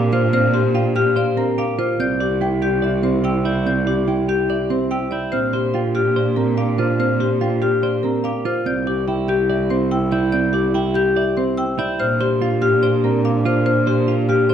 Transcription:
0.00 1.88 A#2 medium
0.00 1.75 D4 medium
0.00 0.12 G4 medium
0.00 0.19 F5 medium
0.00 0.18 D6 loud
0.12 0.39 F4 loud
0.12 0.32 C5 medium
0.12 0.32 F6 medium
0.33 0.60 C4 medium
0.33 0.60 C5 medium
0.33 0.60 F6 loud
0.54 0.81 G4 medium
0.54 0.81 C5 medium
0.54 0.81 C6 medium
0.74 0.95 F4 medium
0.74 1.02 F5 medium
0.74 1.02 G5 medium
0.96 1.23 G4 medium
0.96 1.23 G4 loud
0.96 1.23 F6 loud
1.16 1.43 C5 medium
1.16 1.43 D5 medium
1.16 1.43 F5 medium
1.37 1.64 C4 medium
1.37 1.64 A#4 medium
1.37 1.64 A#5 medium
1.58 1.85 G4 medium
1.58 1.85 F5 medium
1.58 1.85 D6 medium
1.78 2.06 F4 medium
1.78 2.06 C5 medium
1.78 2.06 F6 medium
1.99 5.20 C2 medium
1.99 2.27 C4 medium
1.99 5.08 E4 medium
1.99 2.27 D5 medium
1.99 2.27 G6 medium
2.20 2.48 G4 medium
2.20 2.47 D5 medium
2.20 2.48 D6 medium
2.41 2.68 E4 medium
2.41 2.68 G5 medium
2.62 2.89 G4 medium
2.62 2.89 G6 medium
2.82 3.10 D5 medium
2.82 3.10 E5 medium
3.03 3.31 C4 medium
3.03 3.31 C5 medium
3.03 3.31 C6 medium
3.24 3.51 G4 medium
3.24 3.51 G5 medium
3.24 3.52 E6 medium
3.45 3.72 E4 medium
3.45 3.66 D5 medium
3.45 3.65 G6 medium
3.66 3.93 C4 medium
3.66 3.93 D5 medium
3.66 3.93 G6 medium
3.87 4.14 G4 medium
3.87 4.14 D5 medium
3.87 4.14 D6 medium
4.08 4.35 E4 medium
4.08 4.35 G5 medium
4.28 4.56 G4 medium
4.28 4.56 G6 medium
4.49 4.77 D5 medium
4.49 4.77 E5 medium
4.70 4.97 C4 medium
4.70 4.97 C5 medium
4.70 4.97 C6 medium
4.91 5.18 G4 medium
4.91 5.18 G5 medium
4.91 5.18 E6 medium
5.11 5.39 E4 medium
5.11 5.39 D5 medium
5.11 5.39 G6 medium
5.32 8.54 A#2 medium
5.32 5.60 C4 medium
5.32 8.41 D4 medium
5.32 5.60 C5 medium
5.32 5.60 F6 medium
5.53 5.81 G4 medium
5.53 5.81 C5 medium
5.53 5.81 C6 medium
5.74 6.02 F4 medium
5.74 6.01 F5 medium
5.74 6.02 G5 medium
5.95 6.22 G4 medium
5.95 6.22 F6 medium
6.16 6.43 C5 medium
6.16 6.43 D5 medium
6.36 6.64 C4 medium
6.36 6.64 A#4 medium
6.36 6.64 A#5 medium
6.57 6.85 G4 medium
6.57 6.85 F5 medium
6.57 6.85 D6 medium
6.78 7.06 F4 medium
6.78 6.99 C5 medium
6.78 6.98 F6 medium
7.00 7.27 C4 medium
7.00 7.27 C5 medium
7.00 7.27 F6 medium
7.20 7.47 G4 medium
7.20 7.47 C5 medium
7.20 7.48 C6 medium
7.41 7.68 F4 medium
7.41 7.68 F5 medium
7.41 7.68 G5 medium
7.62 7.89 G4 medium
7.62 7.89 F6 medium
7.83 8.10 C5 medium
7.83 8.10 D5 medium
8.03 8.31 C4 medium
8.03 8.31 A#4 medium
8.03 8.31 A#5 medium
8.24 8.52 G4 medium
8.24 8.51 F5 medium
8.24 8.52 D6 medium
8.45 8.72 F4 medium
8.45 8.72 C5 medium
8.45 8.72 F6 medium
8.66 11.88 C2 medium
8.66 8.93 C4 medium
8.66 11.75 E4 medium
8.66 8.93 D5 medium
8.66 8.93 G6 medium
8.87 9.14 G4 medium
8.87 9.08 D5 medium
8.87 9.14 D6 medium
9.08 9.35 E4 medium
9.08 9.35 G5 medium
9.28 9.56 G4 medium
9.28 9.56 G6 medium
9.50 9.77 D5 medium
9.50 9.77 E5 medium
9.70 9.98 C4 medium
9.70 9.97 C5 medium
9.70 9.97 C6 medium
9.91 10.18 G5 medium
9.91 10.18 E6 medium
10.12 10.39 E4 medium
10.12 10.31 D5 medium
10.12 10.31 G6 medium
10.32 10.60 C4 medium
10.32 10.60 D5 medium
10.32 10.60 G6 medium
10.53 10.81 G4 medium
10.53 10.75 D5 medium
10.53 10.81 D6 medium
10.74 11.02 E4 medium
10.74 11.02 G5 medium
10.95 11.22 G4 medium
10.95 11.23 G4 medium
10.95 11.22 G6 medium
11.16 11.43 D5 medium
11.16 11.43 E5 medium
11.37 11.64 C4 medium
11.37 11.64 C5 medium
11.37 11.64 C6 medium
11.57 11.85 G5 medium
11.57 11.85 E6 loud
11.78 12.06 E4 loud
11.78 12.06 D5 medium
11.78 12.06 G6 medium
12.00 14.53 A#2 medium
12.00 14.53 D4 medium
12.00 12.27 C5 medium
12.00 12.27 F6 medium
12.21 12.48 G4 medium
12.21 12.48 C5 medium
12.21 12.48 C6 medium
12.41 12.68 F4 medium
12.41 12.68 F5 medium
12.62 12.89 G4 medium
12.62 12.89 F6 loud
12.83 13.10 C5 medium
12.83 13.10 D5 medium
13.04 13.31 C4 medium
13.04 13.31 A#4 medium
13.04 13.31 A#5 medium
13.25 13.52 F5 medium
13.25 13.52 D6 medium
13.45 13.72 F4 medium
13.45 13.65 C5 medium
13.45 13.65 F6 medium
13.66 13.93 C5 medium
13.66 13.93 F6 medium
13.87 14.14 G4 medium
13.87 14.14 C5 medium
13.87 14.14 C6 medium
14.08 14.29 F4 medium
14.08 14.35 F5 medium
14.29 14.53 G4 medium
14.29 14.53 F6 medium
14.49 14.53 C5 medium
14.49 14.53 D5 medium

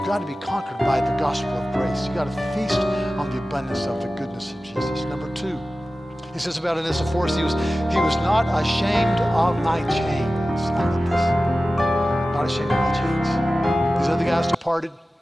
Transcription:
0.00 0.78 G2 soft
0.00 0.78 G3 soft
0.00 0.78 D4 soft
0.00 0.78 G4 soft
0.00 0.49 B5 medium
0.47 0.80 G5 medium
0.79 1.72 C2 medium
0.79 1.72 G3 soft
0.79 1.73 D#4 soft
0.79 1.73 G4 soft
0.79 1.43 F5 medium
1.43 1.75 D#5 medium
1.74 2.67 C2 medium
1.74 2.67 F#3 soft
1.74 2.67 D4 soft
1.74 2.67 A4 soft
1.74 2.37 E5 medium
2.37 2.70 D5 medium
2.70 3.67 B1 medium
2.70 3.67 G3 soft
2.70 3.67 D4 soft
2.70 3.67 G4 soft
2.70 3.70 D#5 loud
3.70 4.73 G2 soft
3.70 4.74 F3 soft
3.70 4.74 B3 soft
3.70 4.74 G#4 soft
3.70 4.76 D5 medium
4.76 6.86 C2 soft
4.76 6.86 D#3 soft
4.76 6.86 C4 soft
4.76 6.86 G4 soft
4.76 6.55 C5 medium
6.89 8.89 D#1 medium
6.89 8.90 D#2 medium
7.07 7.35 A#2 soft
7.24 7.53 G3 soft
7.24 7.60 D#4 medium
7.24 7.93 A#4 medium
7.24 7.96 D#5 medium
7.43 7.72 A#3 soft
7.62 7.90 D#4 soft
7.80 8.07 A#3 soft
7.96 8.23 G3 soft
7.96 8.90 C5 medium
7.96 8.90 G5 medium
7.96 8.93 C6 medium
8.15 8.40 A#2 soft
8.31 8.56 G3 soft
8.47 8.72 A#3 soft
8.62 8.87 D#4 soft
8.78 8.94 A#3 soft
8.94 9.86 A#1 medium
8.94 9.85 A#4 medium
8.94 9.85 F5 medium
8.94 9.88 A#5 medium
9.10 9.35 F2 soft
9.25 9.51 G#3 soft
9.41 9.66 C4 soft
9.57 9.82 D4 soft
9.73 9.89 G#4 medium
9.88 10.78 D#2 medium
9.88 10.77 G4 medium
9.88 10.77 D#5 medium
9.88 10.81 G5 medium
10.05 10.29 A#2 soft
10.19 10.44 G3 soft
10.34 10.59 A#3 soft
10.49 10.74 D#4 medium
10.65 10.80 A#3 medium
10.79 12.68 F1 medium
10.79 12.68 F2 medium
10.95 11.23 C3 soft
11.11 11.40 G#3 medium
11.11 11.76 F4 medium
11.11 11.76 C5 medium
11.11 11.80 F5 medium
11.29 11.57 C3 medium
11.47 11.74 C4 medium
11.64 11.90 G#3 medium
11.78 12.05 C3 soft
11.78 12.68 D5 medium
11.78 12.68 G#5 medium
11.78 12.71 D6 medium
11.94 12.20 G#3 soft
12.11 12.35 C3 medium
12.25 12.50 G#3 soft
12.40 12.66 C4 medium
12.55 12.72 G#3 medium
12.70 13.61 C2 medium
12.70 13.60 C5 medium
12.70 13.60 G5 medium
12.70 13.63 C6 medium
12.87 13.12 G2 soft
13.03 13.28 E3 medium
13.19 13.44 A#3 medium
13.34 13.59 C4 medium
13.48 13.64 E4 medium
13.63 14.51 F2 medium
13.63 14.50 G#4 medium
13.63 14.50 F5 medium
13.63 14.53 G#5 medium
13.80 14.04 C3 medium
13.95 14.19 F3 medium
14.10 14.34 G#3 medium
14.25 14.49 C4 medium
14.39 14.54 F4 medium

